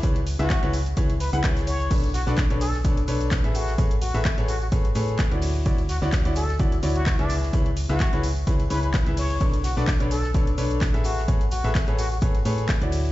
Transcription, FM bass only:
X:1
M:4/4
L:1/16
Q:"Swing 16ths" 1/4=128
K:A
V:1 name="FM bass" clef=bass
C,,3 C,,2 C,,3 C,,3 C,, z4 | B,,,3 B,,,2 B,,,3 B,,,2 B,,,3 A,,,3 | A,,,3 A,,,2 A,,,3 A,,,2 A,,3 D,,3 | D,,3 D,,2 D,,3 D,,2 D,,3 C,,3 |
C,,3 C,,2 C,,3 C,,2 C,,3 C,,3 | B,,,3 B,,,2 B,,,3 B,,,2 B,,,3 A,,,3 | A,,,3 A,,,2 A,,,3 A,,,2 A,,3 D,,3 |]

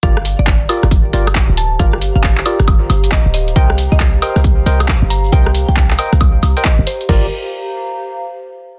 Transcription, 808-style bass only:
X:1
M:4/4
L:1/16
Q:"Swing 16ths" 1/4=136
K:Gm
V:1 name="808-style bass" clef=bass
G,,,3 G,,,3 z G,,,3 G,,,3 D,,,3 | G,,,3 G,,,3 z G,,,3 G,,,3 D,,,3 | C,,3 C,,3 z C,,3 C,,3 G,,,3 | C,,3 C,,3 z C,,3 C,, z2 G,,, z2 |
G,,,2 z12 z2 |]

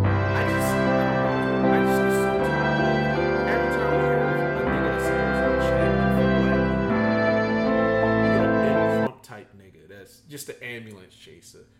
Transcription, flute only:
X:1
M:3/4
L:1/8
Q:1/4=80
K:C
V:1 name="Flute"
g'4 g'2 | g'2 g'4 | g'4 g' z | a'2 a'2 g'2 |]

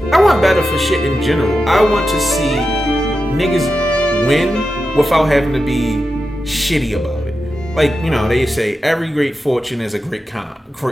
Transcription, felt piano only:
X:1
M:3/4
L:1/8
Q:1/4=105
K:Dm
V:1 name="Felt piano"
z6 | z6 | z6 | z6 |
c4 A2 |]
V:2 name="Felt piano"
(3D,, A,, D (3E D A,, (3D A,, A, | (3G,, D, D (3E D D, (3D D, A, | (3F,, C, F (3G F C, (3F C, A, | (3G,, D, D (3E D D, (3D D, A, |
(3D,, A,, F (3G F A,, (3F A,, A, |]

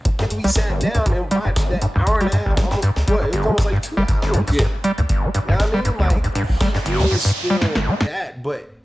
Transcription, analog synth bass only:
X:1
M:4/4
L:1/16
Q:"Swing 16ths" 1/4=119
K:Gm
V:1 name="Analog synth bass" clef=bass
G,,, z G,, C,, z3 D,, z3 G,,,3 z D,,- | D,, z G,, C,, z3 D,, z6 z G,,, | G,,, z G,, C,, z3 D,, z3 G,,,3 z D,,- | D,, z G,, C,, z3 D,, z8 |]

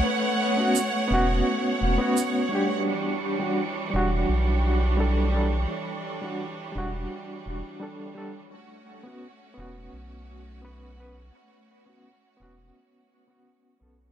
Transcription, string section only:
X:1
M:4/4
L:1/8
Q:1/4=85
K:Amix
V:1 name="String section"
[A,cf]8 | [E,G,D]8- | [E,G,D]8 | [A,CF]8- |
[A,CF]8 |]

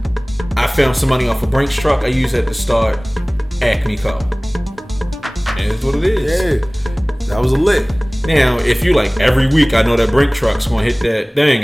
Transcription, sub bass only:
X:1
M:4/4
L:1/16
Q:1/4=130
K:Gm
V:1 name="Sub bass" clef=bass
z2 G,,, G,,, z2 G,,, G,,, z2 G,,, G,,, z2 G,,, G,,, | z2 G,,, G,,, z2 G,,, G,,, z2 G,,, G,,, z2 G,,, G,,, | z2 G,,, G,,, z2 G,,, G,,, z2 G,,, G,,, z2 G,,, G,,, | z2 G,,, G,,, z2 G,,, G,,, z2 G,,, G,,, z2 G,,, G,,, |
z2 G,,, G,,, z2 G,,, G,,, z2 G,,, G,,, z2 G,,, G,,, | z2 G,,, G,,, z2 G,,, G,,, z2 G,,, G,,, z2 G,,, G,,, |]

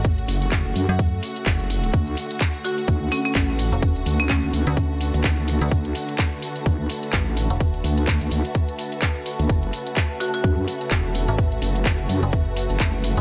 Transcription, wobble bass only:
X:1
M:4/4
L:1/16
Q:"Swing 16ths" 1/4=127
K:Dlyd
V:1 name="Wobble bass" clef=bass
z2 F,,,3 F,,, F,, z4 z F,,,4 | D,,2 z6 D,,2 z2 A,,,3 z | z2 D,,3 D,, D,, z4 D,,4 z | D,,2 z6 D,,2 z2 A,,,3 z |
z2 D,,3 D,, D,, z8 D,, | F,,,2 z6 F,,2 z2 E,,,3 z | z2 F,,,3 F,,, F,, z4 F,,,4 z |]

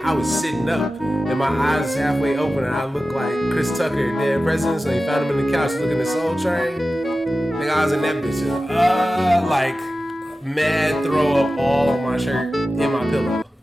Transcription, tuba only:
X:1
M:2/4
L:1/8
Q:"Swing" 1/4=125
K:C#m
V:1 name="Tuba" clef=bass
D,,2 ^A,,,2 | G,,,2 D,,2 | C,,2 G,,,2 | [K:E] E,,, z B,,,2 |
C,, z E,,2 | F,, z C,,2 | B,,, z F,,2 | E,, z B,,,2 |
F,, z C,,2 | B,,, z F,,2 | z4 | [K:A] A,,,2 F,,,2 |
E,,,2 B,,,2 | A,,,2 E,,2 |]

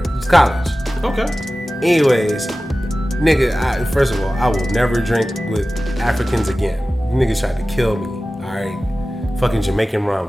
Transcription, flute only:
X:1
M:4/4
L:1/8
Q:1/4=147
K:Em
V:1 name="Flute"
e' g' f' g'2 a' b'2 | g' a' b' g'2 f' e' g' | e' g' f' g'2 a' b'2 | g' a' b' g'2 f' e'2 |
e g f g2 a b2 | g a b g2 f e g |]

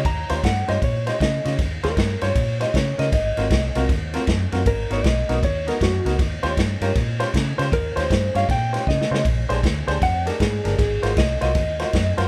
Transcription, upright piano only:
X:1
M:4/4
L:1/16
Q:"Swing" 1/4=156
K:Ebmix
V:1 name="Upright piano"
z2 [DFGc] z3 [DFGc] z3 [DFGc] z3 [DFGe] z | z2 [DFGc] z3 [DFGc] z3 [DFGc] z3 [DFGB] z | z2 [CF_GB] z3 [CFGB] z3 [CFGB] z3 [CFGB] z | z2 [_CE_GB] z3 [CEGB] z3 [CEGB] z3 [CEGB] z |
z2 [DFGc] z3 [DFGB] z3 [DFGc] z3 [DFGc] z | z2 [DFGc] z3 [DFGd] z3 [DFGc] z3 [DFGc] z | z2 [=DGAc] z3 [DGAc] z3 [DGA=d] z3 [DGAB] z | z2 [F_GBc] z3 [FGBc] z3 [FGBc] z3 [FGBc] z |]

